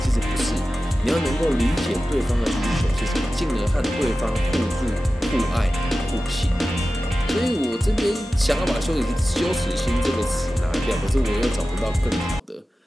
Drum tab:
HH |x-xxxxxxx-x-x-o-|x-xxxxxxx-x-x-o-|x-xxxxxxx-x-x-o-|x-xxxxxxx-x-x-o-|
SH |-xx--xx--xx--xx-|-xx--xx--xx--xx-|-xx--xx--xx--xx-|-xx--xx--xx--xx-|
SD |-r--or--r--ro---|-r--or---r--o-r-|-r--or--r--ro---|-r--or---r--o-r-|
T1 |----------------|------------oo--|----------------|----------------|
T2 |----------------|---------------o|----------------|----------------|
BD |o---------o-----|--o-------o-----|o---------o-----|--o-------o-----|

HH |x-xxxxxxx-x-x-o-|x-xxxxxxx-x-x-o-|x-xxxxxxx-x-x-o-|x-xxxxxxx-x-x-o-|
SH |-xx--xx--xx--xx-|-xx--xx--xx--xx-|-xx--xx--xx--xx-|-xx--xx--xx--xx-|
SD |-r--or--r--ro---|-r--or---r--o-r-|-r--or--r--ro---|-r--or---r--o-r-|
T1 |----------------|----------------|----------------|----------------|
T2 |----------------|----------------|----------------|----------------|
BD |o---------o-----|--o-------o-----|o---------o-----|--o-------o-----|

HH |x-xxxxxxx-x-x-o-|
SH |-xx--xx--xx--xx-|
SD |-r--or--r--ro---|
T1 |----------------|
T2 |----------------|
BD |o---------o-----|